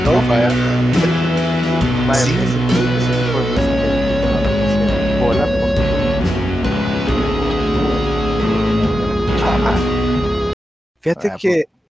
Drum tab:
RD |x-x-x-x-x-x-x-x-|----------------|----------------|
SD |----o--o----o---|------------o---|------------o---|
T2 |----------------|--------o---o---|--------o---o---|
FT |----------------|o--o--o-o-oo----|o--o--o-o-oo----|
BD |o-------o-------|o---o-o---o---o-|o-------o-------|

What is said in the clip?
Lo-fi, ajá. Vaya, Sí. ese, tip- ese tipo de música yo creo que no la pusiera en cola porque es como un tipo de mood el que tenés que tener para escucharla. Fíjate Ah, que